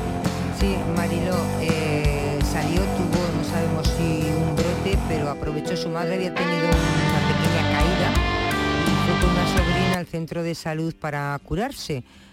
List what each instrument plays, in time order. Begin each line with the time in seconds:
Already playing: picked electric bass F1, steel-string acoustic guitar F3
0.06 steel-string acoustic guitar A3 C4 F4
0.22 picked electric bass F1, steel-string acoustic guitar F3 A3 C4 F4, snare, open hi-hat
0.41 steel-string acoustic guitar A3 C4 F4
0.59 picked electric bass G1, steel-string acoustic guitar G3 B3 D4 G4, kick, open hi-hat
0.94 picked electric bass G1, steel-string acoustic guitar G3 B3 D4 G4, open hi-hat
1.31 picked electric bass G1, steel-string acoustic guitar G3 B3 D4 G4, open hi-hat
1.68 picked electric bass G1, steel-string acoustic guitar G3 B3 D4 G4, snare, open hi-hat
1.85 steel-string acoustic guitar B3 D4 G4
2.04 picked electric bass G1, muted steel-string acoustic guitar stroke, kick, open hi-hat
2.22 steel-string acoustic guitar D4 G4
2.26 steel-string acoustic guitar B3
2.41 picked electric bass G1, kick, open hi-hat
2.58 steel-string acoustic guitar B3 D4 G4, snare
2.76 picked electric bass G1, steel-string acoustic guitar G3 B3 D4, kick, open hi-hat
2.80 steel-string acoustic guitar G4
2.94 steel-string acoustic guitar B3 D4 G4
3.11 picked electric bass G1, steel-string acoustic guitar G3 B3 D4, snare, open hi-hat
3.17 steel-string acoustic guitar G4
3.32 steel-string acoustic guitar B3 D4 G4
3.47 picked electric bass G1, steel-string acoustic guitar G3 B3, open hi-hat
3.52 steel-string acoustic guitar D4 G4
3.84 picked electric bass E1, steel-string acoustic guitar E3 B3 E4 G4, kick, open hi-hat
4.20 picked electric bass E1, steel-string acoustic guitar E3 B3 E4, open hi-hat
4.24 steel-string acoustic guitar G4
4.56 picked electric bass E1, steel-string acoustic guitar E3 B3 E4, snare, open hi-hat
4.60 steel-string acoustic guitar G4
4.74 steel-string acoustic guitar B3 E4 G4
4.92 picked electric bass F#1, muted steel-string acoustic guitar stroke, kick, open hi-hat
5.11 steel-string acoustic guitar B3 E4 G4
5.47 steel-string acoustic guitar B3 E4 G4
5.65 steel-string acoustic guitar E3 B3 E4 G4
5.82 steel-string acoustic guitar B3 E4 G4
6.00 steel-string acoustic guitar E3 B3 E4 G4
6.18 steel-string acoustic guitar B3 E4 G4
6.35 steel-string acoustic guitar E3 B3 E4 G4, lead electric guitar D4 D5
6.72 picked electric bass G1, distorted electric guitar G2 D3 G3, kick, crash
7.08 picked electric bass F1, snare, ride
7.43 picked electric bass G1, distorted electric guitar G2 D3 G3, snare, ride
7.79 picked electric bass G1, distorted electric guitar G2 D3 G3, kick, ride
8.14 picked electric bass G1, distorted electric guitar G2 D3 G3, lead electric guitar F4 F5, kick, ride
8.50 picked electric bass D2, lead electric guitar G4 G5, ride
8.86 picked electric bass G1, distorted electric guitar G2 D3 G3, snare, ride
9.21 picked electric bass G1, distorted electric guitar G2 D3 G3, lead electric guitar G4 G5, kick, ride
9.57 picked electric bass F1, distorted electric guitar F2 C3 F3, lead electric guitar F4 F5, kick, ride